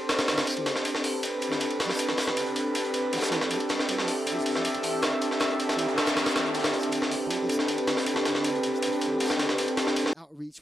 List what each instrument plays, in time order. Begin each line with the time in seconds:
Already playing: analog synth pad C4 D4 G4 A4 C5
0.09 snare, closed hi-hat, ride
0.19 snare, ride
0.28 snare, closed hi-hat, ride
0.38 snare, ride
0.47 closed hi-hat, ride
0.57 ride
0.66 snare, closed hi-hat, ride
0.76 snare
0.85 analog synth pad B4, closed hi-hat, ride
0.95 snare
1.04 closed hi-hat, open hi-hat
1.23 closed hi-hat, ride
1.42 closed hi-hat, ride
1.52 snare
1.60 closed hi-hat, ride
1.71 ride
1.80 snare, closed hi-hat, ride
1.90 snare
1.99 closed hi-hat, ride
2.09 snare
2.17 snare, closed hi-hat, ride
2.27 snare
2.37 closed hi-hat, ride
2.46 closed hi-hat
2.56 closed hi-hat, ride
2.75 closed hi-hat, ride
2.85 closed hi-hat
2.94 closed hi-hat, ride
3.13 snare, closed hi-hat, ride
3.17 snare, closed hi-hat
3.21 snare, closed hi-hat
3.32 snare, closed hi-hat, ride
3.41 snare, closed hi-hat
3.51 closed hi-hat, ride
3.60 ride
3.69 snare, closed hi-hat, ride
3.79 snare
3.89 analog synth pad E5, closed hi-hat, ride
3.98 snare
4.08 closed hi-hat, open hi-hat
4.26 closed hi-hat, ride
4.46 closed hi-hat, ride
4.55 snare
4.65 closed hi-hat, ride
4.74 ride
4.83 closed hi-hat, open hi-hat
5.02 snare, closed hi-hat, ride
5.21 closed hi-hat, ride
5.31 snare
5.40 snare, closed hi-hat, ride, noise sweep
5.50 closed hi-hat
5.60 closed hi-hat, ride
5.69 snare, ride
5.78 closed hi-hat, ride
5.88 closed hi-hat
5.98 snare, closed hi-hat, ride
6.07 snare, ride
6.17 snare, closed hi-hat, ride
6.26 snare, ride
6.36 snare, closed hi-hat, ride
6.46 closed hi-hat
6.54 snare, closed hi-hat, ride
6.59 snare, closed hi-hat
6.64 snare, ride
6.73 closed hi-hat
6.83 ride
6.92 analog synth pad B4, closed hi-hat, ride
7.02 snare
7.11 closed hi-hat, open hi-hat
7.30 closed hi-hat, ride
7.49 closed hi-hat, ride
7.59 snare
7.68 closed hi-hat, ride
7.78 ride
7.87 snare, closed hi-hat, ride
7.97 snare
8.06 closed hi-hat, ride
8.16 snare
8.25 snare, closed hi-hat, ride
8.35 snare
8.44 closed hi-hat, ride
8.55 closed hi-hat
8.63 closed hi-hat, ride
8.82 closed hi-hat, ride
8.92 closed hi-hat
9.01 closed hi-hat, ride
9.20 snare, closed hi-hat, ride
9.25 snare, closed hi-hat
9.30 snare, closed hi-hat
9.39 snare, closed hi-hat, ride
9.49 snare, closed hi-hat
9.58 closed hi-hat, ride
9.68 ride
9.77 snare, closed hi-hat, ride
9.87 snare
9.96 analog synth pad C5, closed hi-hat, ride
10.06 snare